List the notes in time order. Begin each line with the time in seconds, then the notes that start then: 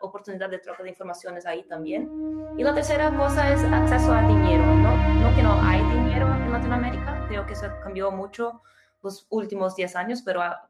1.60 C2 G2 D#4
3.04 C#4
3.46 F4
3.53 D#4
5.01 C5
5.37 D#4 D#5
6.32 C4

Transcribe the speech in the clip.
oportunidad de troca de informaciones ahí también. Y la tercera cosa es acceso a dinero. No, no que no hay dinero en Latinoamérica, creo que eso cambió mucho los últimos 10 años, pero, ah,